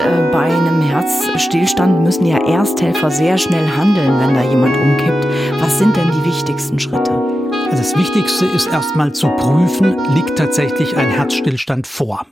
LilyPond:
<<
  \new Staff \with { instrumentName = "Alto saxophone" } { \time 4/4 \key b \major \tempo 4 = 104 b'8. ais'8. fis'8 gis'16 fis'16 g'4 r8 | r4 gis'16 fis'8 gis'8. gis'8 ais'16. cis''32 bis'8 | cis''8. b'8. gis'8 ais'16 gis'16 ais'4 r8 | r4 gis'16 fis'8 gis'8. gis'8 ais'8 r8 |
r4 b'16 ais'8 b'8. b'8 cis''8 r8 | }
  \new Staff \with { instrumentName = "Tine electric piano" } { \time 4/4 \key b \major <b cis' dis' fis' ais''>2. <b cis' e' g' a'>4 | <bis dis' e' fis' gis'>2. <ais bis dis' fis' gis'>4 | <cis b dis' e' fis' g' gis'>1 | <b cis' d' dis' fis' ais'>1 |
<b cis' dis' fis' ais''>2. <b cis' e' g' a'>4 | }
>>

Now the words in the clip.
Äh, bei einem Herzstillstand müssen ja Ersthelfer sehr schnell handeln, wenn da jemand umkippt. Was sind denn die wichtigsten Schritte? Also das Wichtigste ist erstmal zu prüfen, liegt tatsächlich ein Herzstillstand vor.